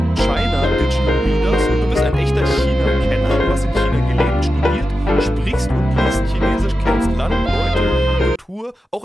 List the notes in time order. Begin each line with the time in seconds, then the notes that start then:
Already playing: E2 G3 A#3 C4 E4
0.17 G1 A#3 E4 G4 A#4 C5
0.34 F1 G#3 D#4 F4 F5
0.62 G#3 D#4 F4 C5
0.70 G#3 D#4 F4 C5
0.80 C2
1.07 G#3 D#4 F4 A#4 C5
1.24 G#1 G#2 F#4
1.51 G#3 D#4 F#4 C5
1.59 G#3 D#4 F#4 C5
1.69 A#1
1.95 C2 G#3 D#4 F#4 D#5
2.13 C#2 C#3 G#3 C4 C#4 F4 G#4
2.40 G#3 C#4 F4 G#4 C5
2.49 G#3 C#4 F4 C5
2.57 C2 C5
2.85 G#3 C#4 F4 C5
3.02 G#1
3.29 G#3 C#4 F4 C#5
3.38 G#3 C#4 F4 C5
3.47 G1
3.75 G#1 G#3 C#4 F4 C5
3.91 B1 B2 G3 B3 D4
4.18 G3 D4 F4 B4
4.27 G3 D4 F4 G4
4.36 D2
4.63 G3 D4 F4 B4
4.80 G1
5.07 G3 D4 F4 A4
5.16 G3 D4 F4 B4
5.25 A1 A4
5.53 B1 D4 B4
5.68 C2 C3 A#3 E4 C5
5.96 A#3 E4 G4 C5
6.04 A#3 E4 G4 C5
6.14 G1
6.41 A#3 E4 G4 C5
6.59 G1
6.85 A#3 E4 G4 A#4
6.93 A#3 E4 G4 A#4
7.03 E1
7.30 A#3 E4 G4 C5
7.46 F1 F3 G#3 D#4 F4 C5 F5
7.74 G#3 D#4 F4 C5
7.82 G#3 D#4 F4 G#4
7.92 C2
8.19 G#3 D#4 F4 A#4 C5